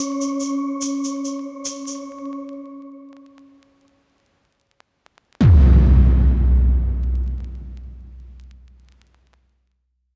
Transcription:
0.00 2.09 C#4 medium
0.00 2.09 C#5 medium
0.21 shaker soft
0.40 shaker soft
0.82 shaker medium
1.04 shaker soft
1.25 shaker soft
1.65 shaker medium
1.87 shaker soft
5.40 impact medium

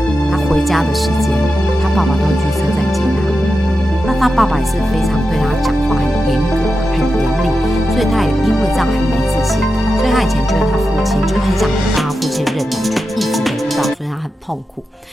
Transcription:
0.00 4.00 A4 medium
0.00 1.35 C5 medium
0.00 7.97 A5 medium
0.00 8.01 A5 medium
0.07 4.02 D2 medium
0.07 11.93 F3 medium
0.07 0.17 A3 loud
0.07 0.83 D4 loud
0.07 4.83 F4 medium
0.07 2.04 D5 medium
0.23 4.92 D5 medium
0.32 0.43 C4 medium
0.45 0.54 C4 medium
0.57 0.66 E4 medium
0.82 1.46 A3 loud
0.82 0.91 C4 medium
0.94 1.03 A3 medium
1.06 1.18 E3 medium
1.19 1.24 A3 loud
1.44 1.53 C4 medium
1.56 2.45 G3 loud
1.56 1.65 E4 medium
1.69 1.78 C5 medium
1.93 2.02 A3 medium
2.05 2.18 C4 medium
2.05 4.02 C5 medium
2.18 2.24 A3 loud
2.30 2.40 C4 medium
2.55 3.94 G3 loud
2.55 2.65 E4 medium
2.68 2.79 A3 loud
2.80 2.89 A3 loud
3.05 3.14 C4 loud
3.17 3.23 A3 loud
3.29 3.35 A3 loud
3.42 3.54 A3 loud
3.67 3.72 C4 medium
3.79 3.89 C4 medium
3.92 3.97 E4 medium
4.04 7.98 F1 medium
4.04 4.13 A3 loud
4.04 4.69 C4 loud
4.04 12.88 G4 medium
4.04 7.97 C5 medium
4.04 11.93 G5 medium
4.21 11.97 G5 medium
4.29 4.40 C4 medium
4.41 4.50 C4 medium
4.54 4.63 E4 medium
4.78 5.54 A3 loud
4.78 4.88 C4 medium
4.91 5.00 A3 medium
5.03 5.15 E3 medium
5.16 5.21 A3 loud
5.40 5.50 C4 medium
5.53 6.42 D4 loud
5.53 5.62 E4 medium
5.65 5.74 C5 loud
5.90 5.99 A3 medium
6.02 6.14 C4 medium
6.15 6.20 A3 loud
6.27 6.36 C4 medium
6.52 6.61 E4 medium
6.52 8.02 E4 loud
6.64 6.75 A3 loud
6.77 6.86 A3 loud
7.01 7.11 C4 loud
7.14 7.19 A3 loud
7.26 7.32 E4 loud
7.39 7.50 C5 medium
7.64 7.74 A3 loud
7.76 7.81 A3 medium
7.88 7.99 A3 medium
8.01 11.95 G1 medium
8.01 8.10 A3 loud
8.01 8.77 D4 loud
8.01 11.93 D5 medium
8.01 11.93 A#5 medium
8.25 8.37 C4 medium
8.35 8.47 C4 medium
8.35 11.97 A#5 medium
8.50 8.60 E4 medium
8.75 9.40 C4 loud
8.75 8.84 C4 medium
8.87 8.97 A3 medium
9.00 9.12 E3 medium
9.12 9.18 A#3 loud
9.37 9.46 C4 medium
9.49 10.39 A3 loud
9.49 9.59 E4 medium
9.62 9.71 C5 loud
9.87 9.96 A3 medium
9.99 10.11 C4 medium
10.11 10.17 A#3 loud
10.24 10.33 C4 medium
10.48 11.88 G3 loud
10.48 10.58 E4 medium
10.61 10.72 A3 loud
10.73 10.83 A3 loud
10.98 11.07 C4 loud
10.98 reverse cymbal medium
11.11 11.16 A#3 loud
11.23 11.29 E4 loud
11.35 11.47 C5 medium
11.60 11.71 A3 loud
11.73 11.78 A3 medium
11.85 11.96 A3 medium
11.97 12.28 A1 medium
11.97 12.07 A3 loud
11.97 12.73 C4 loud
11.97 13.95 E4 medium
11.97 13.95 A4 medium
11.97 13.95 C5 medium
11.97 13.95 A5 medium
11.97 kick loud
11.97 snare soft
11.97 riser medium
11.97 shaker medium
12.10 shaker soft
12.22 12.33 C4 medium
12.22 open hi-hat loud
12.27 13.95 C5 medium
12.35 12.65 A1 medium
12.35 12.44 C4 medium
12.35 shaker medium
12.47 12.56 E4 medium
12.47 kick loud
12.47 snare soft
12.47 low woodblock soft
12.47 shaker medium
12.52 13.95 A5 medium
12.59 shaker soft
12.72 13.02 A1 medium
12.72 13.47 A3 loud
12.72 12.81 C4 medium
12.72 open hi-hat medium
12.84 12.93 A3 medium
12.84 shaker medium
12.96 13.08 E3 medium
12.96 kick loud
12.96 snare soft
12.96 shaker medium
13.09 13.14 A3 loud
13.09 shaker soft
13.21 13.30 A1 medium
13.21 open hi-hat loud
13.34 13.43 C4 medium
13.34 low woodblock soft
13.34 shaker medium
13.46 13.95 D4 loud
13.46 13.55 E4 medium
13.46 kick loud
13.46 snare medium
13.46 shaker medium
13.59 13.89 A2 medium
13.59 13.68 C5 loud
13.59 shaker soft
13.71 open hi-hat medium
13.83 13.93 A3 medium
13.83 shaker medium

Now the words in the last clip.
他回家的时间，他爸爸都会去车站接他。那他爸爸也是非常对他讲话很严格啊，很严厉，所以他也因为这样很没自信，所以他以前觉得他父亲就是很想得到他父亲的认同，却一直得不到，所以他很痛苦，